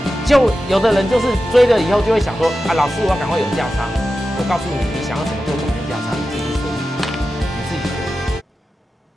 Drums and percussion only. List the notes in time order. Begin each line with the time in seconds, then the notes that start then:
0.04 snare, ride, shaker
0.25 kick, ride, shaker
0.36 shaker
0.47 kick, ride, shaker
0.58 shaker
0.69 ride, shaker
0.90 snare, ride, shaker
1.13 ride, shaker
1.34 kick, ride, shaker
1.46 shaker
1.56 ride, shaker
1.67 shaker
1.77 snare, ride, shaker
2.00 kick, ride, shaker
2.21 kick, ride, shaker
2.33 shaker
2.43 ride, shaker
2.64 snare, ride, shaker
2.87 ride, shaker
3.08 kick, ride, shaker
3.30 snare, ride, shaker
3.41 shaker
3.52 snare, ride, shaker
3.74 kick, ride, shaker
3.85 shaker
3.96 kick, ride, shaker
4.17 ride, shaker
4.28 shaker
4.38 snare, ride, shaker
4.60 ride, shaker
4.82 kick, snare, shaker
4.93 snare, shaker
5.03 shaker
5.15 snare, shaker
5.25 snare, shaker
5.47 snare, shaker
5.58 snare
5.68 kick, crash, shaker
5.80 shaker
5.90 ride, shaker
6.12 snare, ride, shaker
6.34 ride, shaker
6.55 kick, ride, shaker
6.67 shaker
6.76 snare, ride, shaker
6.88 shaker
6.99 snare, ride, shaker
7.20 kick, ride, shaker
7.32 shaker
7.41 kick, ride, shaker
7.52 shaker
7.63 ride, shaker
7.84 snare, ride, shaker
8.06 ride, shaker
8.27 kick, ride, shaker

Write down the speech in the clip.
就有的人就是追了以后就会想说啊，老师我要赶快有价差。我告诉你，你想要怎么做短线价差，你自己去随意，你自己随意。